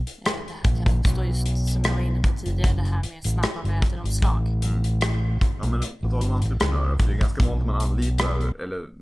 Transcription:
0.07 closed hi-hat
0.26 cross-stick, closed hi-hat
0.48 closed hi-hat
0.64 fingered electric bass A#1, kick, closed hi-hat
0.86 kick, closed hi-hat
1.05 fingered electric bass B1, kick, closed hi-hat
1.46 closed hi-hat
1.67 closed hi-hat
1.84 cross-stick, closed hi-hat
2.24 muted fingered electric bass stroke, kick, closed hi-hat
2.46 fingered electric bass F#1, closed hi-hat
2.64 kick, closed hi-hat
2.85 closed hi-hat
3.03 muted fingered electric bass stroke, closed hi-hat
3.24 fingered electric bass A1, closed hi-hat
3.43 muted fingered electric bass stroke, cross-stick, closed hi-hat
3.65 fingered electric bass G1, closed hi-hat
3.82 kick, cross-stick, closed hi-hat
4.04 fingered electric bass G#1, closed hi-hat
4.22 fingered electric bass A1, kick, closed hi-hat
4.62 closed hi-hat
4.84 closed hi-hat
5.01 cross-stick, closed hi-hat
5.41 muted fingered electric bass stroke, kick, cross-stick, closed hi-hat
5.63 fingered electric bass B1, closed hi-hat
5.82 closed hi-hat
6.03 fingered electric bass A1
6.21 fingered electric bass G1, closed hi-hat
6.42 fingered electric bass A1, closed hi-hat
6.60 fingered electric bass C#2, cross-stick, closed hi-hat
7.00 fingered electric bass A#1, kick, cross-stick, closed hi-hat
7.21 kick, closed hi-hat
7.40 fingered electric bass B1, kick, closed hi-hat
7.80 closed hi-hat
8.02 closed hi-hat
8.18 cross-stick, closed hi-hat
8.41 closed hi-hat

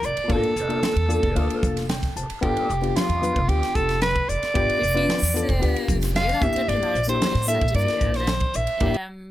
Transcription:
0.02 upright bass F1, reed electric piano F4 A#4, soprano saxophone D5, hi-hat pedal
0.17 muted upright bass stroke, ride
0.28 upright bass G1, reed electric piano A#3 D4 F4 A4, kick, ride, muted conga
0.32 soprano saxophone A4
0.43 muted upright bass stroke, ride
0.56 upright bass F1, hi-hat pedal
0.69 reed electric piano A#3 D4 F4 A4, ride
0.83 snare, ride, muted conga, high conga
0.96 upright bass E2, ride
1.08 reed electric piano A#3 D4 F4 A4 D5, hi-hat pedal
1.23 upright bass F1, kick, ride
1.35 upright bass D2, reed electric piano A#3 D4 F4 A4 F5, ride, muted conga
1.50 muted upright bass stroke, ride
1.63 upright bass F1, kick, hi-hat pedal, muted conga, high conga
1.77 snare, ride
1.89 reed electric piano G5, snare, ride, high conga
2.03 kick, snare, ride
2.16 upright bass F1, reed electric piano F4 C5 A5, hi-hat pedal
2.30 muted upright bass stroke, ride
2.41 upright bass G1, reed electric piano B3 D4 F4 A4, soprano saxophone G4, kick, ride, muted conga
2.56 muted upright bass stroke, ride
2.69 upright bass F1, hi-hat pedal
2.82 reed electric piano B3 D4 F4 G4, ride
2.96 soprano saxophone F4, snare, ride, muted conga, high conga
3.09 upright bass E2, ride
3.21 reed electric piano B3 D4 F4 B4, hi-hat pedal, high conga
3.36 upright bass F1, kick, ride
3.48 upright bass D2, reed electric piano B3 D4 F4 G4, soprano saxophone G4, ride, muted conga
3.62 muted upright bass stroke, snare, ride
3.75 upright bass F1, soprano saxophone A4, kick, hi-hat pedal, muted conga
3.89 snare, ride
4.02 soprano saxophone B4, snare, ride, high conga
4.16 kick, ride
4.28 upright bass F1, reed electric piano F4 A4, soprano saxophone D5, hi-hat pedal
4.43 muted upright bass stroke, snare, ride
4.54 upright bass G1, reed electric piano B3 D4 F4 G4, kick, ride, muted conga
4.69 muted upright bass stroke, ride
4.82 upright bass F1, hi-hat pedal
4.95 reed electric piano B3 D4 F4 B4, ride
5.09 snare, ride, muted conga, high conga
5.22 upright bass E2, snare, ride
5.34 reed electric piano B3 D4 F4 A4, hi-hat pedal
5.49 upright bass F1, kick, ride
5.60 upright bass D2, reed electric piano B3 D4 F4 G4, ride, muted conga
5.76 muted upright bass stroke, ride
5.88 upright bass F1, kick, hi-hat pedal, muted conga, high conga
6.03 snare, ride
6.15 soprano saxophone F5, snare, ride, high conga
6.29 snare, ride
6.41 upright bass G1, reed electric piano A#3 D4 E4 G4, soprano saxophone E5, kick, hi-hat pedal
6.56 muted upright bass stroke, ride
6.68 upright bass G1, soprano saxophone D5, ride, muted conga
6.82 muted upright bass stroke, ride
6.95 upright bass A#1, hi-hat pedal
7.08 reed electric piano A#3 D4 E4 G4, soprano saxophone C5, ride
7.22 snare, ride, muted conga, high conga
7.35 upright bass A2, snare, ride
7.47 reed electric piano A#3 D4 E4 A4, soprano saxophone E5, hi-hat pedal
7.61 upright bass A#1, kick, ride
7.74 upright bass G2, reed electric piano A#3 D4 E4 A#4, soprano saxophone D5, ride, muted conga
7.88 muted upright bass stroke, snare, ride
8.01 upright bass A#1, kick, hi-hat pedal, muted conga
8.14 soprano saxophone C5, snare, ride
8.27 snare, ride, high conga
8.40 kick, ride
8.54 upright bass A#1, reed electric piano E4 A#4, soprano saxophone E5, hi-hat pedal
8.67 muted upright bass stroke, ride
8.80 upright bass G1, reed electric piano A#3 D4 E4 G4, kick, ride, muted conga

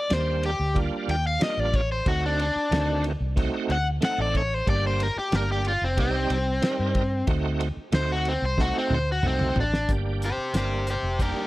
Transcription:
Already playing: overdriven electric guitar D5
0.09 fingered electric bass D#2, tonewheel organ G3 A#3 D4 G4, overdriven electric guitar C5, snare, ride
0.43 overdriven electric guitar G4, ride
0.60 fingered electric bass D2
0.74 tonewheel organ G3 A#3 D4 F4, kick, ride
1.08 fingered electric bass D#2, overdriven electric guitar G5, ride
1.27 overdriven electric guitar F5
1.40 tonewheel organ G3 A#3 D4 F4, overdriven electric guitar D#5, snare, ride
1.57 fingered electric bass A1, overdriven electric guitar D5
1.74 overdriven electric guitar C#5, kick, ride
1.92 overdriven electric guitar C5
2.06 fingered electric bass D2, tonewheel organ A3 C4 D#4 F#4, overdriven electric guitar F#4, kick, ride
2.26 overdriven electric guitar D4
2.39 overdriven electric guitar D4, ride
2.56 muted fingered electric bass stroke
2.71 fingered electric bass D2, tonewheel organ D#3 A3 C4 F#4, snare, ride
3.04 ride
3.20 fingered electric bass C2
3.36 tonewheel organ A3 C4 D#4 F#4, kick, ride
3.69 fingered electric bass D2, overdriven electric guitar F#5, ride
4.01 tonewheel organ A3 C4 D#4 A4, snare, ride
4.05 overdriven electric guitar F#5
4.18 fingered electric bass A1, overdriven electric guitar D5
4.35 overdriven electric guitar C#5, kick, ride
4.54 overdriven electric guitar C5
4.66 fingered electric bass G1, tonewheel organ G3 A#3 D4 G4, overdriven electric guitar D5, kick, ride
4.87 overdriven electric guitar C5
5.00 overdriven electric guitar A#4, ride
5.16 overdriven electric guitar G4, muted fingered electric bass stroke
5.31 fingered electric bass G1, tonewheel organ G3 A#3 D4 G4, snare, ride
5.35 overdriven electric guitar A#4
5.52 overdriven electric guitar G4
5.65 overdriven electric guitar F4, ride
5.82 fingered electric bass F1, overdriven electric guitar C4
5.97 fingered electric bass C2, tonewheel organ G3 C4 D#4 G4, overdriven electric guitar C4, kick, ride
6.30 fingered electric bass C2, ride
6.62 tonewheel organ G3 C4 D#4 A#4, snare, ride
6.79 fingered electric bass G2
6.95 kick, ride
7.27 fingered electric bass D2, tonewheel organ A3 C4 D#4 F#4, kick, ride
7.60 ride
7.77 muted fingered electric bass stroke
7.92 fingered electric bass D2, tonewheel organ A3 C4 D#4 F#4, overdriven electric guitar C5, snare, ride
8.12 overdriven electric guitar F#4
8.25 overdriven electric guitar C4, ride
8.42 fingered electric bass C2, overdriven electric guitar C5
8.57 tonewheel organ A3 C4 D#4 F#4, overdriven electric guitar F#4, kick, snare
8.78 overdriven electric guitar C4
8.90 fingered electric bass D2, overdriven electric guitar C5, mid tom
9.12 overdriven electric guitar F#4
9.22 fingered electric bass C2, tonewheel organ A3 C4 D#4 F#4, mid tom
9.27 overdriven electric guitar C4
9.39 mid tom
9.56 fingered electric bass A1, floor tom
9.60 overdriven electric guitar D4
9.74 snare
9.88 fingered electric bass G1, tonewheel organ G3 A#3 D4 G4, kick, closed hi-hat
10.22 overdriven electric guitar G4 C5, closed hi-hat
10.37 muted fingered electric bass stroke
10.53 fingered electric bass G1, tonewheel organ G3 A#3 D4 A#4, overdriven electric guitar G4, snare, closed hi-hat
10.58 overdriven electric guitar C5
10.87 overdriven electric guitar G4, closed hi-hat
10.91 overdriven electric guitar C5
11.03 fingered electric bass F1
11.18 tonewheel organ G3 A#3 D4 G4, kick, closed hi-hat
11.22 overdriven electric guitar G4 A#4

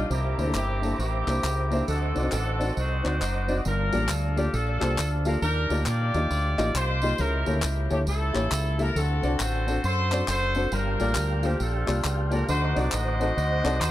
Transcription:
0.10 fingered electric bass C2, upright piano C3, horn section A#3 E4 G4, tonewheel organ C5 E5 A#5 D6, tambourine
0.37 fingered electric bass D2, upright piano A#3 D4 E4 C5, tambourine
0.45 upright piano A#3 D4 E4 A4
0.54 fingered electric bass G1, horn section A#3 E4 G4, clap, tambourine
0.81 upright piano A#3 D4 E4 A4, tambourine
0.99 fingered electric bass A1, horn section A#3 E4 G4, tambourine
1.26 fingered electric bass C2, upright piano A#3 D4 E4 C5, clap, tambourine
1.44 fingered electric bass C#2, clap, tambourine
1.70 upright piano A#3 D4 E4 C5, tambourine
1.87 fingered electric bass D2, upright piano D3, horn section C4 F#4 A4, tonewheel organ D#5 F#5 D6, tambourine
2.14 fingered electric bass C2, upright piano C4 D#4 F#4 D5, tambourine
2.22 upright piano C4 D#4 F#4 D#5
2.32 fingered electric bass A1, horn section C4 F#4 A4, clap, tambourine
2.59 upright piano C4 D#4 F#4 D5, tambourine
2.77 fingered electric bass C2, horn section D#4 F#4 C5, tambourine
3.03 fingered electric bass D2, upright piano C4 D#4 F#4 D5, horn section C5, clap, tambourine
3.21 fingered electric bass F#1, horn section D#4 F#4 C5, clap, tambourine
3.48 upright piano C4 D#4 F#4 D5, tambourine
3.65 fingered electric bass G1, upright piano G2, horn section D4 F4 A#4, tambourine
3.92 fingered electric bass A1, upright piano A#3 F4 G4 A4 D5, tambourine
4.09 fingered electric bass D2, horn section A4, clap, tambourine
4.36 upright piano A#3 F4 G4 A4 D5, horn section G4, tambourine
4.54 fingered electric bass A#1, horn section D4 F4 A4, tambourine
4.80 fingered electric bass C2, upright piano A#3 F4 G4 A4 C5, clap, tambourine
4.98 fingered electric bass D2, clap, tambourine
5.25 upright piano A#3 F4 G4 A4 F5, horn section A#4, tambourine
5.42 fingered electric bass D#2, upright piano D#3, horn section D4 G4 A#4, tambourine
5.70 fingered electric bass D2, upright piano A#3 D#4 F4 G4 D5, tambourine
5.86 fingered electric bass A#2, horn section F4 G4 D5, clap, tambourine
6.14 fingered electric bass D#2, upright piano A#3 D#4 F4 G4 D#5, tambourine
6.31 fingered electric bass D2, tambourine
6.57 fingered electric bass A1, upright piano A#3 D#4 F4 G4 D#5, clap, tambourine
6.75 fingered electric bass C2, horn section F4 G4 C5, clap, tambourine
7.02 upright piano A#3 D#4 F4 G4 D#5, tambourine
7.18 fingered electric bass C#2, upright piano C#3, horn section E4 G4 A#4, tambourine
7.45 fingered electric bass D2, upright piano A#3 E4 G4 A4 C#5, tambourine
7.62 fingered electric bass C#2, clap, tambourine
7.90 fingered electric bass D2, upright piano A#3 E4 G4 A4 C#5, horn section G4, tambourine
8.07 fingered electric bass C#2, horn section E4 A4, tambourine
8.33 fingered electric bass A1, upright piano A#3 E4 G4 A4 C#5, clap, tambourine
8.51 fingered electric bass C#2, clap, tambourine
8.77 upright piano A#3 E4 G4 A4 E5, horn section A#4, tambourine
8.95 fingered electric bass D2, upright piano D3, horn section C4 F#4 A4, tambourine
9.22 fingered electric bass C2, upright piano C4 D4 F#4 A4 D5, tambourine
9.40 fingered electric bass A1, horn section F#4 A4 C5, clap, tambourine
9.66 upright piano C4 D4 F#4 A4 C5, tambourine
9.84 fingered electric bass F#2, horn section F#4 A4 C5, tambourine
10.11 upright piano C4 D4 F#4 A4 D5, clap, tambourine
10.28 fingered electric bass F#1, horn section F#4 A4 C5, clap, tambourine
10.55 upright piano C4 D4 F#4 A4 C5, tambourine
10.72 fingered electric bass G1, upright piano G2, horn section D4 F4 A#4, tonewheel organ G4 F5 G5, tambourine
10.99 fingered electric bass A1, upright piano A#3 F4 G4 A4 D5, tambourine
11.15 fingered electric bass D2, clap, tambourine
11.43 upright piano A#3 F4 G4 A4 C5, horn section G4, tambourine
11.60 fingered electric bass A#1, horn section D4 F4 A4, tambourine
11.86 fingered electric bass C2, upright piano A#3 F4 G4 A4 D5, clap, tambourine
12.04 fingered electric bass C#2, clap, tambourine
12.30 upright piano A#3 F4 G4 A4 D5, horn section A#4, tambourine
12.48 fingered electric bass D2, upright piano D3, horn section D#4 F#4 C5, tonewheel organ C5 D#5 F#5 D6, tambourine
12.75 fingered electric bass C2, upright piano C4 D#4 F#4 A4 D5, horn section D5, tambourine
12.92 fingered electric bass A1, horn section F#4 C5 D#5, clap, tambourine
13.20 upright piano C4 D#4 F#4 A4 C5, tambourine
13.37 fingered electric bass D2, tambourine
13.63 fingered electric bass C2, upright piano C4 D#4 F#4 A4 D5, clap, tambourine
13.80 fingered electric bass D#2, horn section D#4 F#4 C5, clap, tambourine

